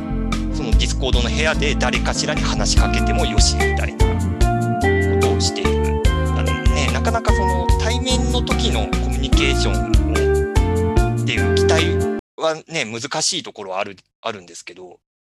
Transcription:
Already playing: F2 D#3 A3 C4 D#4
0.10 F1
0.32 cross-stick, closed hi-hat
0.50 D#3 A3 C4
0.72 A1, kick, closed hi-hat
1.12 C2 F2 D#3 A3 C4, kick, closed hi-hat
1.53 A1 F2 D#3 A3 C4, closed hi-hat
1.94 A1, cross-stick, closed hi-hat
2.15 F2 D#3 A3 C4
2.36 G1, cross-stick, closed hi-hat
2.56 F1
2.76 A#1 A#2 A3 D4 F4, kick, closed hi-hat, shaker
2.98 shaker
3.19 closed hi-hat, shaker
3.37 D2 A3 D4 F4, kick, shaker
3.60 G4, cross-stick, closed hi-hat, shaker
3.79 shaker
3.99 F2 A#2 A3 D4 F4 A4, kick, closed hi-hat, shaker
4.20 shaker
4.41 A#2 F4, kick, closed hi-hat, shaker
4.61 shaker
4.81 F2 A#2 A3 D4 F4 G4, closed hi-hat, shaker
5.02 shaker
5.22 A#2 A3 D4 F4, cross-stick, closed hi-hat, shaker
5.43 A3 D4 F4, shaker
5.64 D2 A4, cross-stick, closed hi-hat, shaker
5.84 shaker
6.05 D#2 D#3 A#3 C4 F#4 C5, kick, closed hi-hat, shaker
6.26 shaker
6.46 C5, closed hi-hat, shaker
6.66 D#2 A#3 C4 F#4, kick, shaker
6.88 cross-stick, closed hi-hat, shaker
7.07 shaker
7.28 D2 A#3 C4 F#4 A#4, kick, closed hi-hat, shaker
7.48 shaker
7.69 D#2, kick, closed hi-hat, shaker
7.90 shaker
8.10 C2 D#3 A#3 C4 F#4, closed hi-hat, shaker
8.30 shaker
8.50 C2 D#3 A#3 C4 F#4, cross-stick, closed hi-hat, shaker
8.71 A#3 C4 F#4, shaker
8.92 A#1, cross-stick, closed hi-hat, shaker
9.12 shaker
9.32 A#1 A#2 A3 D4 F4, kick, closed hi-hat, shaker
9.53 shaker
9.74 closed hi-hat, shaker
9.93 D2 A3 D4 D#4 F4, kick, shaker
10.15 G4, cross-stick, closed hi-hat, shaker
10.35 shaker
10.56 F2 A#2 A3 D4 F4 A4, kick, closed hi-hat, shaker
10.76 shaker
10.96 A#2 F4, kick, closed hi-hat, shaker
11.17 shaker
11.37 F2 A#2 A3 D4 F4 G4, closed hi-hat, shaker
11.58 shaker
11.77 A#2 A3 D4, cross-stick, closed hi-hat, shaker
11.82 F4
11.99 A3 D4 F4, shaker

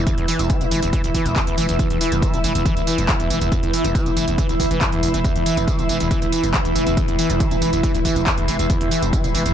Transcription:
Already playing: E3 E4 B4 E5 E6
0.07 kick, closed hi-hat, tambourine
0.18 E1 E2, closed hi-hat
0.28 E3, open hi-hat, tambourine
0.39 E1 E2, closed hi-hat, tambourine
0.50 E3, kick, closed hi-hat, tambourine
0.61 E1 A2, closed hi-hat, tambourine
0.71 E1 E3, open hi-hat, tambourine
0.82 E1 E2, closed hi-hat, tambourine
0.93 E3, kick, closed hi-hat, tambourine
1.04 E1 D2, closed hi-hat, tambourine
1.15 E3, kick, open hi-hat, tambourine
1.26 E1 E2, closed hi-hat, tambourine
1.36 E2, kick, clap, closed hi-hat, tambourine
1.47 E1 E2, closed hi-hat
1.58 E1 E3, open hi-hat, tambourine
1.69 E1 E2, closed hi-hat, tambourine
1.79 E2, kick, closed hi-hat, tambourine
1.90 E1 E2, closed hi-hat
2.01 E3, open hi-hat, tambourine
2.12 E1 E2, closed hi-hat, tambourine
2.22 E3, kick, closed hi-hat, tambourine
2.33 E1 A2, closed hi-hat, tambourine
2.44 E1 E3, open hi-hat, tambourine
2.55 E1 E2, closed hi-hat, tambourine
2.66 E3, kick, closed hi-hat, tambourine
2.77 E1 D2, closed hi-hat, tambourine
2.87 E3, open hi-hat, tambourine
2.98 E1 E2, closed hi-hat, tambourine
3.09 E2, kick, clap, closed hi-hat, tambourine
3.20 E1 E2, closed hi-hat
3.30 E1 E3, open hi-hat, tambourine
3.41 E1 E2, closed hi-hat, tambourine
3.52 E2, kick, closed hi-hat, tambourine
3.63 E1 E2, closed hi-hat
3.73 E3, open hi-hat, tambourine
3.84 E1 E2, closed hi-hat, tambourine
3.95 E3, kick, closed hi-hat, tambourine
4.06 E1 A2, closed hi-hat, tambourine
4.17 E1 E3, open hi-hat, tambourine
4.28 E1 E2, closed hi-hat, tambourine
4.38 E3, kick, closed hi-hat, tambourine
4.49 E1 D2, closed hi-hat, tambourine
4.60 E2, kick, open hi-hat, tambourine
4.71 E1 E3, closed hi-hat, tambourine
4.81 E2, kick, clap, closed hi-hat, tambourine
4.92 E1 E2, closed hi-hat
5.03 E1 E2, open hi-hat, tambourine
5.14 E1 E3, closed hi-hat, tambourine
5.24 E2, kick, closed hi-hat, tambourine
5.36 E1 E2, closed hi-hat
5.46 E3, open hi-hat, tambourine
5.57 E1 E2, closed hi-hat, tambourine
5.68 E3, kick, closed hi-hat, tambourine
5.79 E1 A2, closed hi-hat, tambourine
5.89 E1 E3, open hi-hat, tambourine
6.00 E1 E2, closed hi-hat, tambourine
6.11 E3, kick, closed hi-hat, tambourine
6.22 E1 D2, closed hi-hat, tambourine
6.32 E3, open hi-hat, tambourine
6.43 E1 E2, closed hi-hat, tambourine
6.54 E2, kick, clap, closed hi-hat, tambourine
6.65 E1 E2, closed hi-hat
6.76 E1 E3, open hi-hat, tambourine
6.87 E1 E2, closed hi-hat, tambourine
6.97 E2, kick, closed hi-hat, tambourine
7.08 E1 E2, closed hi-hat
7.19 E3, open hi-hat, tambourine
7.30 E1 E2, closed hi-hat, tambourine
7.40 E3, kick, closed hi-hat, tambourine
7.51 E1 A2, closed hi-hat, tambourine
7.62 E1 E3, open hi-hat, tambourine
7.73 E1 E2, closed hi-hat, tambourine
7.83 E3, kick, closed hi-hat, tambourine
7.94 E1 D2, closed hi-hat, tambourine
8.05 E3, kick, open hi-hat, tambourine
8.16 E1 E2, closed hi-hat, tambourine
8.27 E2, kick, clap, closed hi-hat, tambourine
8.38 E1 E2, closed hi-hat
8.48 E1 E3, open hi-hat, tambourine
8.59 E1 E2, closed hi-hat, tambourine
8.70 E2, kick, closed hi-hat, tambourine
8.81 E1 E2, closed hi-hat
8.91 E3, open hi-hat, tambourine
9.02 E1 E2, closed hi-hat, tambourine
9.13 E3, kick, closed hi-hat, tambourine
9.24 E1 A2, closed hi-hat, tambourine
9.34 E1 E3, open hi-hat, tambourine
9.46 E1 E2, closed hi-hat, tambourine

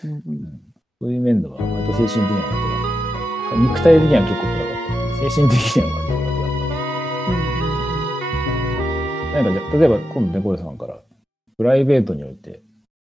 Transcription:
1.59 G#1 G#3 D#4 G#4 B4 F#5 B5
1.93 D#4
2.51 A#1 F#4
2.84 G#4
3.14 F#4
3.39 G#4 G#5
3.55 B1
3.69 F1 G#3 D#4 A#4 B4 F#5
3.76 F4
3.98 A#1 A#3 F4 G#4 A#4 C#5 A#5
4.44 A#1
4.74 muted fingered electric bass stroke
4.89 A#1 C#5 C#6
5.79 D#2
6.08 C#2 C#3 C#4 F#4 B4 D#5 B5
6.70 D#4
7.29 B1 F#4
7.61 G#4
8.21 F#4
8.33 C#2
8.46 A#1 C#3 C#4 F#4 B4 D#5
8.76 D#2 D#3 C#4 F4 G4 A#4 D#5 A#5
8.80 G4
9.23 D#2
9.53 muted fingered electric bass stroke
9.68 D#2
9.97 D#3
10.26 F2 G4 G5
10.56 D#2
10.84 A#1 D#3 C#4 F4 G4 D#5

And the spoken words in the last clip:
うんん。そういう面では割と精神的には楽だったみたいな。肉体的には結構辛かったですけど、精神的には割と楽だったな。うんうんうん。何かじゃ例えば今度猫背さんから、プライベートにおいて